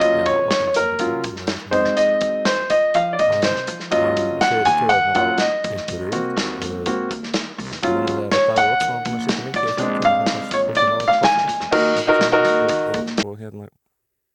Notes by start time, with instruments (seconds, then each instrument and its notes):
0.00 upright bass D#2, grand piano F#3 C#4 F4 D#5, kick, closed hi-hat
0.26 upright bass F2, grand piano C#5, kick, closed hi-hat
0.51 grand piano C#5, snare, closed hi-hat
0.67 grand piano C#5
0.74 upright bass D#2, grand piano A#4, closed hi-hat
0.99 grand piano F#3 C#4 F4, kick, closed hi-hat
1.24 upright bass F#2, kick, closed hi-hat
1.36 snare
1.47 snare, closed hi-hat
1.71 upright bass F2, grand piano G#3 C4 D#4 C5, kick, closed hi-hat
1.84 upright bass F#2, snare
1.97 upright bass F2, grand piano D#5, closed hi-hat
2.21 upright bass F#2, kick, closed hi-hat
2.45 grand piano C5, snare, closed hi-hat
2.70 upright bass F2, grand piano D#5, kick, closed hi-hat
2.94 upright bass F3, grand piano F5, kick, closed hi-hat
3.13 grand piano D5
3.19 upright bass C2, grand piano D#5, kick, closed hi-hat
3.31 snare
3.42 upright bass C2, grand piano C5, snare, closed hi-hat
3.55 snare
3.67 upright bass F3, closed hi-hat
3.80 snare
3.91 upright bass D#2, grand piano F#3 C#4 F4 D#5, kick, closed hi-hat
4.17 upright bass F2, kick, closed hi-hat
4.41 upright bass D#2, grand piano F#5, snare, closed hi-hat
4.65 upright bass D#2, grand piano G#5, closed hi-hat
4.89 upright bass D#3, grand piano F#5, kick, closed hi-hat
5.14 upright bass A#1, grand piano F#3 C#4 F4 F#5, kick, closed hi-hat
5.38 grand piano D#5, snare, closed hi-hat
5.64 upright bass C2, kick, closed hi-hat
5.76 upright bass A1, snare
5.88 upright bass G#1, kick, closed hi-hat
6.12 upright bass C2, grand piano A#3 C4 F#4, kick, closed hi-hat
6.36 upright bass D#2, snare, closed hi-hat
6.62 upright bass G#2, kick, closed hi-hat
6.86 upright bass G#2, grand piano A#3 C4 F#4, kick, closed hi-hat
7.11 upright bass D#2, kick, closed hi-hat
7.23 snare
7.34 snare, closed hi-hat
7.58 upright bass C2, open hi-hat
7.71 upright bass E2, snare
7.82 upright bass D#2, grand piano F#3 C#4 F4, kick, closed hi-hat
8.07 upright bass F2, kick, closed hi-hat
8.31 grand piano C#5, snare, closed hi-hat
8.56 upright bass D#2, grand piano F#5, closed hi-hat
8.80 upright bass D#3, kick, closed hi-hat
9.05 upright bass A#1, kick, closed hi-hat
9.29 snare, closed hi-hat
9.54 upright bass A#1, grand piano D5, kick, closed hi-hat
9.66 upright bass B1, snare
9.77 upright bass A#1, grand piano G#3 C4 D4, closed hi-hat
10.02 upright bass C2, grand piano F5, kick, closed hi-hat
10.26 snare, closed hi-hat
10.51 upright bass A#1, grand piano C#5, kick, closed hi-hat
10.75 upright bass A#2, grand piano D5, kick, closed hi-hat
10.87 upright bass A#1
11.00 kick, closed hi-hat
11.08 upright bass D2, grand piano F5
11.12 snare
11.23 grand piano G#5, snare, closed hi-hat
11.35 upright bass A#1, snare
11.47 upright bass F2, closed hi-hat
11.60 upright bass E2, snare
11.71 upright bass D#2, grand piano D#4 F#4 A#4, kick, crash
11.96 upright bass F2, closed hi-hat
12.07 grand piano D#4 F#4 A#4
12.21 snare, closed hi-hat
12.32 grand piano D#4 F#4 A#4
12.45 upright bass D#2, closed hi-hat
12.69 upright bass D#3, kick, closed hi-hat
12.94 upright bass A#1, kick, closed hi-hat
13.06 snare
13.17 snare, closed hi-hat